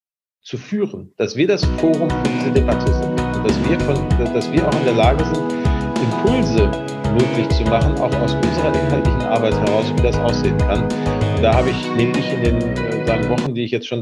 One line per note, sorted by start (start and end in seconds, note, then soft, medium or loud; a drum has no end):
1.62 1.75 B1 medium
1.62 4.08 D#3 medium
1.62 4.08 F#3 medium
1.62 1.92 B3 medium
1.62 6.54 B3 medium
1.62 1.92 D#4 medium
1.62 4.08 F#4 medium
1.62 1.92 F#4 medium
1.62 1.93 B4 medium
1.62 muted clean electric guitar stroke soft
1.62 kick medium
1.62 closed hi-hat medium
1.78 1.92 F#4 medium
1.78 1.94 B4 medium
1.78 1.94 D#5 medium
1.78 closed hi-hat soft
1.94 2.10 F#4 medium
1.94 2.10 B4 medium
1.94 2.08 D#5 medium
1.94 closed hi-hat medium
2.09 2.21 B1 medium
2.09 2.48 B3 medium
2.09 2.49 D#4 medium
2.09 2.49 F#4 medium
2.09 2.49 B4 medium
2.09 muted clean electric guitar stroke soft
2.09 closed hi-hat medium
2.25 2.48 B2 medium
2.25 snare loud
2.25 closed hi-hat medium
2.40 muted clean electric guitar stroke soft
2.40 closed hi-hat medium
2.56 2.76 F#4 medium
2.56 2.72 B4 medium
2.56 2.70 D#5 medium
2.56 kick medium
2.56 closed hi-hat medium
2.71 2.83 B1 medium
2.71 3.01 B3 medium
2.71 3.01 D#4 medium
2.71 3.01 F#4 medium
2.71 3.01 B4 medium
2.71 muted clean electric guitar stroke soft
2.71 closed hi-hat medium
2.87 muted clean electric guitar stroke soft
2.87 kick medium
2.87 closed hi-hat medium
3.02 muted clean electric guitar stroke soft
3.02 closed hi-hat soft
3.17 3.41 B1 medium
3.17 3.47 B3 medium
3.17 3.47 D#4 medium
3.17 3.38 F#4 medium
3.17 3.47 F#4 medium
3.17 3.33 B4 medium
3.17 3.48 B4 medium
3.17 3.32 D#5 medium
3.17 closed hi-hat medium
3.33 muted clean electric guitar stroke soft
3.33 closed hi-hat soft
3.49 3.72 C#2 medium
3.49 snare loud
3.49 closed hi-hat medium
3.64 3.93 B3 medium
3.64 3.93 D#4 medium
3.64 3.94 F#4 medium
3.64 3.94 B4 medium
3.64 muted clean electric guitar stroke soft
3.64 closed hi-hat medium
3.79 4.03 F#1 medium
3.79 4.00 F#4 medium
3.79 3.95 B4 medium
3.79 3.94 D#5 medium
3.79 open hi-hat medium
3.95 muted clean electric guitar stroke soft
3.95 closed hi-hat soft
4.10 4.22 B1 medium
4.10 6.55 E3 medium
4.10 11.49 G#3 medium
4.10 4.40 B3 medium
4.10 4.40 E4 medium
4.10 6.55 G#4 medium
4.10 4.40 G#4 medium
4.10 4.40 B4 medium
4.10 muted clean electric guitar stroke soft
4.10 kick loud
4.10 closed hi-hat medium
4.26 4.40 G#4 medium
4.26 4.41 B4 medium
4.26 4.42 E5 medium
4.26 closed hi-hat soft
4.41 4.57 G#4 medium
4.41 4.57 B4 medium
4.41 4.56 E5 medium
4.41 closed hi-hat medium
4.57 4.69 B1 medium
4.57 4.96 B3 medium
4.57 4.96 E4 medium
4.57 4.96 G#4 medium
4.57 4.97 B4 medium
4.57 muted clean electric guitar stroke soft
4.57 closed hi-hat medium
4.72 4.96 B2 medium
4.72 snare loud
4.72 closed hi-hat medium
4.88 muted clean electric guitar stroke soft
4.88 closed hi-hat medium
5.03 5.24 G#4 medium
5.03 5.19 B4 medium
5.03 5.18 E5 medium
5.03 kick medium
5.03 closed hi-hat medium
5.18 5.30 B1 medium
5.18 5.48 B3 medium
5.18 5.48 E4 medium
5.18 5.48 G#4 medium
5.18 5.49 B4 medium
5.18 muted clean electric guitar stroke soft
5.18 closed hi-hat medium
5.34 muted clean electric guitar stroke soft
5.34 closed hi-hat medium
5.50 muted clean electric guitar stroke soft
5.50 closed hi-hat soft
5.65 5.88 C#2 medium
5.65 5.94 B3 medium
5.65 5.95 E4 medium
5.65 5.85 G#4 medium
5.65 5.95 G#4 medium
5.65 5.81 B4 medium
5.65 5.95 B4 medium
5.65 5.79 E5 medium
5.65 kick medium
5.65 closed hi-hat medium
5.81 muted clean electric guitar stroke soft
5.81 closed hi-hat soft
5.96 snare loud
5.96 closed hi-hat medium
6.11 6.41 B3 medium
6.11 6.41 E4 medium
6.11 6.41 G#4 medium
6.11 6.42 B4 medium
6.11 muted clean electric guitar stroke soft
6.11 closed hi-hat soft
6.27 6.50 G#1 medium
6.27 6.47 G#4 medium
6.27 6.43 B4 medium
6.27 6.41 E5 medium
6.27 open hi-hat medium
6.43 muted clean electric guitar stroke soft
6.43 closed hi-hat soft
6.58 6.69 C#2 medium
6.58 9.03 C#3 medium
6.58 11.49 B3 medium
6.58 6.87 C#4 medium
6.58 9.03 E4 medium
6.58 6.87 E4 medium
6.58 6.88 G#4 medium
6.58 6.88 B4 medium
6.58 muted clean electric guitar stroke soft
6.58 kick loud
6.58 closed hi-hat medium
6.73 6.87 G#4 medium
6.73 6.88 B4 medium
6.73 6.89 E5 medium
6.73 closed hi-hat soft
6.88 7.05 G#4 medium
6.88 7.04 B4 medium
6.88 7.03 E5 medium
6.88 closed hi-hat medium
7.04 7.16 C#2 medium
7.04 7.43 C#4 medium
7.04 7.43 E4 medium
7.04 7.44 G#4 medium
7.04 7.44 A#4 medium
7.04 muted clean electric guitar stroke soft
7.04 closed hi-hat medium
7.19 7.43 C#3 medium
7.19 snare loud
7.19 closed hi-hat medium
7.35 muted clean electric guitar stroke soft
7.35 closed hi-hat medium
7.50 7.71 G#4 medium
7.50 7.66 B4 medium
7.50 7.65 E5 medium
7.50 kick medium
7.50 closed hi-hat medium
7.66 7.78 C#2 medium
7.66 7.95 C#4 medium
7.66 7.96 E4 medium
7.66 7.96 G#4 medium
7.66 7.96 B4 medium
7.66 muted clean electric guitar stroke soft
7.66 closed hi-hat medium
7.81 muted clean electric guitar stroke soft
7.81 kick medium
7.81 closed hi-hat medium
7.97 muted clean electric guitar stroke soft
7.97 closed hi-hat soft
8.12 8.36 C#2 medium
8.12 8.42 C#4 medium
8.12 8.42 E4 medium
8.12 8.28 G#4 medium
8.12 8.42 G#4 medium
8.12 8.27 B4 medium
8.12 8.42 B4 medium
8.12 8.26 E5 medium
8.12 closed hi-hat medium
8.27 8.45 G#4 soft
8.27 8.44 B4 medium
8.27 8.44 E5 medium
8.27 closed hi-hat soft
8.43 8.67 D#2 medium
8.43 snare loud
8.43 closed hi-hat medium
8.58 8.88 C#4 medium
8.58 8.88 E4 medium
8.58 8.88 G#4 medium
8.58 8.89 B4 medium
8.58 muted clean electric guitar stroke soft
8.58 closed hi-hat medium
8.74 8.97 D#2 medium
8.74 8.95 G#4 medium
8.74 8.90 B4 medium
8.74 8.88 E5 medium
8.74 open hi-hat medium
8.90 muted clean electric guitar stroke soft
8.90 closed hi-hat soft
9.05 9.17 G#1 loud
9.05 11.50 D#3 medium
9.05 9.34 B3 medium
9.05 9.35 D#4 medium
9.05 11.50 G#4 medium
9.05 9.35 G#4 medium
9.05 9.35 B4 medium
9.05 muted clean electric guitar stroke soft
9.05 kick medium
9.05 closed hi-hat medium
9.20 9.35 G#4 medium
9.20 9.36 B4 medium
9.20 9.37 D#5 medium
9.20 closed hi-hat soft
9.36 9.52 G#4 medium
9.36 9.51 B4 medium
9.36 9.50 D#5 medium
9.36 closed hi-hat medium
9.51 9.63 G#1 medium
9.51 9.90 B3 medium
9.51 9.91 D#4 medium
9.51 9.91 G#4 medium
9.51 9.91 A#4 medium
9.51 muted clean electric guitar stroke soft
9.51 closed hi-hat medium
9.67 9.90 G#2 medium
9.67 snare loud
9.67 closed hi-hat medium
9.82 muted clean electric guitar stroke soft
9.82 closed hi-hat medium
9.97 10.18 G#4 medium
9.97 10.13 B4 medium
9.97 10.12 D#5 medium
9.97 kick medium
9.97 closed hi-hat medium
10.13 10.25 G#1 medium
10.13 10.43 B3 medium
10.13 10.43 D#4 medium
10.13 10.43 G#4 medium
10.13 10.43 B4 medium
10.13 muted clean electric guitar stroke soft
10.13 closed hi-hat medium
10.29 10.40 B1 medium
10.29 muted clean electric guitar stroke soft
10.29 closed hi-hat medium
10.44 10.56 G#1 medium
10.44 muted clean electric guitar stroke soft
10.44 closed hi-hat soft
10.59 10.89 B3 medium
10.59 10.89 D#4 medium
10.59 10.80 G#4 medium
10.59 10.90 G#4 medium
10.59 10.75 B4 medium
10.59 10.90 B4 medium
10.59 10.74 D#5 medium
10.59 kick loud
10.59 closed hi-hat medium
10.75 10.87 G#1 medium
10.75 muted clean electric guitar stroke soft
10.75 closed hi-hat soft
10.90 11.04 D#3 medium
10.90 11.04 B3 medium
10.90 11.04 G#4 medium
10.90 snare medium
10.90 closed hi-hat medium
11.06 11.18 G#1 medium
11.06 11.36 B3 medium
11.06 11.36 D#4 medium
11.06 11.36 G#4 medium
11.06 11.36 C#5 medium
11.06 muted clean electric guitar stroke soft
11.06 closed hi-hat medium
11.21 11.45 G#2 medium
11.21 11.48 D#3 medium
11.21 11.48 B3 medium
11.21 11.42 G#4 medium
11.21 11.48 G#4 loud
11.21 11.37 B4 medium
11.21 11.35 D#5 medium
11.21 mid tom medium
11.21 open hi-hat medium
11.37 muted clean electric guitar stroke soft
11.37 closed hi-hat soft
11.37 floor tom medium
11.52 11.76 B1 medium
11.52 13.47 D#3 medium
11.52 13.47 F#3 medium
11.52 12.11 B3 medium
11.52 13.47 B3 medium
11.52 12.11 D#4 medium
11.52 13.47 F#4 medium
11.52 11.82 F#4 medium
11.52 12.12 F#4 medium
11.52 12.12 B4 medium
11.52 kick medium
11.52 closed hi-hat medium
11.52 crash medium
11.68 closed hi-hat soft
11.83 12.16 F#4 medium
11.83 closed hi-hat medium
11.99 12.11 B2 medium
11.99 closed hi-hat medium
12.14 12.78 D#5 medium
12.14 snare loud
12.14 closed hi-hat medium
12.30 closed hi-hat medium
12.45 12.80 B1 medium
12.45 12.84 B3 medium
12.45 12.85 D#4 medium
12.45 12.85 F#4 medium
12.45 12.85 C#5 medium
12.45 kick medium
12.45 closed hi-hat medium
12.61 closed hi-hat medium
12.76 13.07 B4 medium
12.76 closed hi-hat medium
12.92 closed hi-hat soft
13.07 13.30 B1 medium
13.07 13.36 B3 medium
13.07 13.37 D#4 medium
13.07 13.37 F#4 medium
13.07 13.47 B4 medium
13.07 13.37 B4 medium
13.07 closed hi-hat medium
13.23 closed hi-hat soft
13.38 snare medium
13.38 closed hi-hat medium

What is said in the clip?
zu führen, dass wir das Forum für diese Debatte sind und dass wir von, dass wir auch in der Lage sind, Impulse möglich zu machen, auch aus unserer inhaltlichen Arbeit heraus, wie das aussehen kann. Und da habe ich, nehme ich in den äh, sagen Wochen, die ich jetzt schon